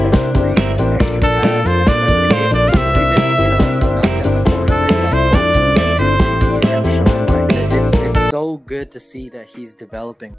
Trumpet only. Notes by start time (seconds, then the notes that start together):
1.23 A4
1.67 C5
1.88 D5
2.33 C5
2.54 D5
2.69 F5
2.77 E5
4.71 A4
5.13 C5
5.35 D5
5.78 D5
5.99 C5
8.15 A4